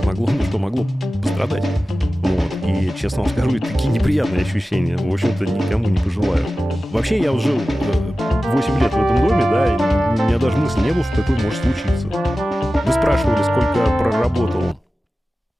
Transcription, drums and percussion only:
0.03 kick, closed hi-hat
0.15 closed hi-hat
0.27 snare, closed hi-hat
0.40 kick, snare
0.51 closed hi-hat
0.76 closed hi-hat
0.89 closed hi-hat
1.01 closed hi-hat
1.13 closed hi-hat
1.25 snare, closed hi-hat
1.39 snare, closed hi-hat
1.50 closed hi-hat
1.63 snare, closed hi-hat
1.76 kick, closed hi-hat
1.89 closed hi-hat
2.01 kick, closed hi-hat
2.13 closed hi-hat
2.24 snare, closed hi-hat
2.38 kick, snare, closed hi-hat
2.50 snare, closed hi-hat
2.63 closed hi-hat
2.74 open hi-hat
2.88 snare
3.00 closed hi-hat
3.25 kick, snare, closed hi-hat
3.37 kick, closed hi-hat
3.50 closed hi-hat
3.63 snare
3.75 kick, open hi-hat
4.00 kick, closed hi-hat
4.12 closed hi-hat
4.24 snare, closed hi-hat
4.37 kick, snare
4.49 closed hi-hat
4.73 closed hi-hat
4.86 closed hi-hat
4.98 closed hi-hat
5.11 closed hi-hat
5.23 snare, closed hi-hat
5.36 closed hi-hat
5.47 closed hi-hat
5.59 snare, closed hi-hat
5.72 kick, closed hi-hat
5.86 closed hi-hat
5.97 kick, snare, closed hi-hat
6.10 closed hi-hat
6.22 snare, closed hi-hat
6.34 kick, snare, closed hi-hat
6.47 snare, closed hi-hat
6.59 closed hi-hat
6.71 open hi-hat
6.96 snare
7.21 snare
7.45 snare
7.57 snare
7.68 snare
7.81 snare
7.93 kick, closed hi-hat
8.19 snare, closed hi-hat
8.31 kick, closed hi-hat
8.43 closed hi-hat
8.56 snare
8.67 open hi-hat
8.80 kick, snare, closed hi-hat
8.91 closed hi-hat
9.16 kick, closed hi-hat
9.28 kick, closed hi-hat
9.41 closed hi-hat
9.66 kick, closed hi-hat
9.79 snare, closed hi-hat
9.90 kick, closed hi-hat
10.16 snare, closed hi-hat
10.28 kick, snare, closed hi-hat
10.41 closed hi-hat
10.54 snare
10.65 open hi-hat
10.77 kick, snare, closed hi-hat
10.89 closed hi-hat
11.14 kick, closed hi-hat
11.27 kick, closed hi-hat
11.39 closed hi-hat
11.52 snare
11.63 kick, snare, closed hi-hat
11.77 snare
11.88 kick, closed hi-hat
12.13 closed hi-hat
12.25 kick, snare, closed hi-hat
12.37 closed hi-hat
12.51 snare
12.62 open hi-hat
12.74 kick, snare, closed hi-hat
12.87 closed hi-hat
13.12 kick, snare, closed hi-hat
13.24 kick, snare, closed hi-hat
13.37 closed hi-hat
13.61 kick, snare, closed hi-hat
13.74 snare, closed hi-hat
13.86 kick, closed hi-hat
14.12 snare, closed hi-hat
14.23 kick, closed hi-hat
14.36 closed hi-hat
14.49 snare
14.61 snare, open hi-hat

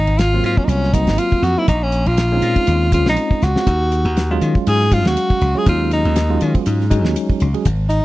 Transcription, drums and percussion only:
0.07 ride
0.19 snare, hi-hat pedal, ride
0.44 hi-hat pedal, ride
0.57 kick
0.69 hi-hat pedal, ride
0.83 snare
0.94 kick, hi-hat pedal, ride
1.07 snare, ride
1.18 hi-hat pedal, ride
1.32 kick
1.43 hi-hat pedal, ride
1.68 kick, hi-hat pedal, ride
1.92 hi-hat pedal, ride
2.06 ride
2.17 snare, hi-hat pedal, ride
2.42 hi-hat pedal, ride
2.56 kick, ride
2.67 hi-hat pedal, ride
2.92 kick, hi-hat pedal, ride
3.06 snare
3.16 hi-hat pedal, ride
3.31 kick
3.41 snare, hi-hat pedal
3.56 snare
3.67 kick, hi-hat pedal, ride
3.92 hi-hat pedal, ride
4.05 ride
4.17 snare, hi-hat pedal, ride
4.41 hi-hat pedal, ride
4.55 kick
4.67 hi-hat pedal, ride
4.81 snare
4.91 kick, hi-hat pedal, ride
5.05 snare, ride
5.17 hi-hat pedal, ride
5.30 kick
5.41 hi-hat pedal, ride
5.66 kick, hi-hat pedal, ride
5.91 hi-hat pedal, ride
6.05 ride
6.16 snare, hi-hat pedal, ride
6.41 hi-hat pedal, ride
6.55 kick, ride
6.66 hi-hat pedal, ride
6.81 snare
6.91 kick, hi-hat pedal, ride
7.05 snare
7.16 hi-hat pedal, ride
7.30 kick
7.40 hi-hat pedal, ride
7.54 ride
7.65 kick, hi-hat pedal, ride
7.90 hi-hat pedal, ride

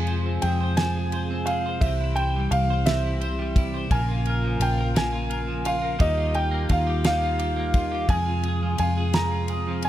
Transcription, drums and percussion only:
0.07 ride
0.42 ride
0.77 snare, ride
1.12 ride
1.47 ride
1.81 kick, ride
2.16 ride
2.52 ride
2.86 snare, ride
3.21 ride
3.56 kick, ride
3.91 kick, ride
4.25 ride
4.61 ride
4.96 snare, ride
5.31 ride
5.65 ride
6.00 kick, ride
6.34 ride
6.69 kick, ride
7.04 snare, ride
7.39 ride
7.74 kick, ride
8.09 kick, ride
8.43 ride
8.78 ride
9.13 snare, ride
9.48 ride
9.82 ride

